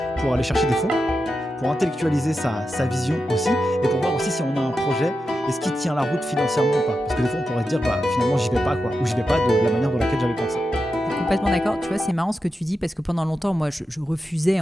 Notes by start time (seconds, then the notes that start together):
Already playing: E3 E4 G4 B4 E5 G5
0.16 B3 E4 G4 B4 E5 G5, bombo low
0.35 E4 B4 G5, bombo low
0.52 B2 E4 G4 A4 B4 E5 G5, bombo low
0.72 G4
0.90 B3 E4 G4 B4 E5 G5, bombo rim
1.08 E4 B4 G5, bombo low
1.26 B2 D#4 B4 D#5 F#5
1.63 D#3 B3 F#4 B4 D#5 F#5
1.81 D4 D#5 F#5
2.00 F#2 B4 F#5
2.37 B3 D#4 F#4 B4 D#5 F#5
2.55 D#5 F#5
2.72 F#2 B4 D#5 F#5
2.91 F#4
3.10 B3 D#4 F#4 B4 D#5 F#5
3.28 A4 D#5 F#5
3.46 F#2 B4 D#5 F#5
3.82 B3 D#4 F#4 A4 B4 D#5 F#5
4.00 G4 D#5 F#5
4.19 E3 E4 G4 E5 G5 B5
4.55 B3 E4 G4 E5 G5 B5
4.73 E4 E5 B5
4.77 G4
4.90 B2 E4 G4 E5 G5 B5
5.26 B3 E4 G4 E5 G5 B5
5.44 E4 E5 B5
5.62 D3 A4 D5 F#5
5.66 D4
5.99 A3 D4 F#4 A4 D5 F#5
6.17 D5 F#5
6.36 A2 A4 B4 D5 F#5
6.57 A4
6.72 A3 D4 G4 A4 D5 F#5
6.89 D5 F#5
7.09 B2 F#4 B4 D#5 F#5, bombo low
7.17 D#4
7.25 F#4
7.46 B3 D#4 F#4 B4 D#5 F#5
7.63 D#4 D#5 F#5
7.82 F#2 B4 D#5 F#5, bombo low
8.03 B4
8.18 B3 D#4 F#4 A4 B4 D#5 F#5
8.37 D#5 F#5
8.54 F#2 F#4 B4 D#5 F#5, bombo low
8.91 B3 D#4 F#4 B4 D#5 F#5
9.10 D#4 D#5 F#5
9.27 F#2 B4 D#5 F#5, bombo low
9.49 A4
9.63 B3 D#4 F#4 B4 D#5 F#5
9.67 F#4
9.82 D#5 F#5
10.00 E3 E4 G4 B4 E5 G5, bombo low
10.36 B3 E4 G4 A4 B4 E5 G5
10.55 E4 B4 G5
10.72 B2 E4 G4 B4 E5 G5, bombo low
10.93 E4
11.09 B3 D4 E4 G4 B4 E5 G5
11.27 E4 B4 G5
11.45 E3 E4 G4 B4 E5 G5, bombo low
11.81 B3 E4 G4 B4 E5 G5
12.00 E4 B4 G5